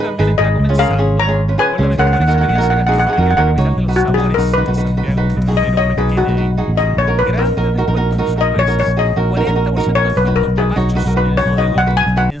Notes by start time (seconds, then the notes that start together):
0.00 D#4 G#4 B4
0.19 G#1 D#4 G#4 B4
0.38 G#1 D#4 G#4 B4 D#5
0.59 C#2
0.69 C#4 F4 G#4
0.78 C#4 F4 G#4 A#4 F5
0.89 G#1
0.98 C#4 F4 G#4
1.20 C#5 A#5
1.28 C#4 F4 G#4
1.48 C#4 F4 B4
1.58 C#4 F4 G#4 B4 G#5
1.78 C#2 C#4 F4 G#4
1.98 C#2 C#4 F4 G#4 A#4 F#5
2.07 F#5
2.13 F#5
2.19 D#2 F#5
2.27 D#4 F#4 A#4 F#5
2.34 D#4 F#4 A#4 F#5
2.41 F#5
2.48 A#1 F#5
2.55 D#4 F#4 A#4 F#5
2.63 F#5
2.70 F#5
2.77 F#5
2.87 D#4 F#4 G#4 F#5
2.92 F#5
3.00 F#5
3.07 D#4 F#4 G#4 F#5
3.13 F#5
3.17 F2 D#4 F#4 A#4
3.23 F#5
3.30 F#5
3.37 D#2 D#4 F#4 A#4 F#5
3.57 C#2 D#4 F#4 C#5
3.77 B1
3.88 D#4 F#4 B4
3.96 F#4
4.08 B1
4.14 D#4 G#4
4.18 F#4 B4
4.34 B1 D#4 A#4
4.38 F#4 B4
4.54 D#4 B4
4.58 F#4 B4
4.68 B1 D#4 F#4 B4
4.77 D#4 F#4 B4
4.97 D#4 F#4 B4
5.08 B1
5.17 D#4 F#4 B4
5.37 B1
5.47 D#4 F#4 G#4
5.57 D#5
5.68 B1
5.77 D#4 F#4 C#5 D#5
5.97 B1 D#4 F#4 G#4 B4
6.17 D#4 F#4 B4
6.27 B1 D#4 F#4 B4
6.37 D#4 F#4 B4
6.57 D#4 F#4 G#4
6.68 A1
6.77 D#4 F#4 G#4 D#5
6.97 A#1 C#5
7.07 D#4 F#4 A#4
7.19 B4
7.28 A#1
7.37 D#4 F#4 A#4
7.57 A#1 D#4 F#4 A#4
7.78 D#4 F#4 A#4
7.87 A#1 D#4 F#4 A#4
7.97 D#4 F#4 A#4
8.18 D#4 F#4 A#4
8.28 A#1
8.37 D#4 F#4 A#4 D#5
8.57 A#1 C#5
8.67 D#4 F#4 A#4
8.80 C#5
8.87 A#1
8.97 D#4 F#4 G#4 D#5
9.16 A#1 D#4 F#4 A#4
9.37 D#4 F#4 A#4
9.46 A#1 D#4 F#4 A#4
9.55 D#4 F#4 A#4
9.76 D#4 F#4 A#4
9.87 A#1
9.95 D#4 F#4 A#4 C#5
10.17 B1 B4
10.27 D#4 F#4 B4
10.36 A#4
10.47 B1
10.57 D#4 F#4 G#4 B4
10.76 B1 D#4 F#4 C#5
10.95 D#4 F#4 B4
11.06 B1 D#4 F#4 A#4
11.16 D#4 F#4 B4
11.37 D#4 F#4 B4 C#5
11.46 B1
11.57 D#4 F#4 B4 D#5
11.76 B1 F#5
11.86 D#4 F#4 B4
11.97 G#5
12.07 B1
12.16 D#4 F#4 B4 F#5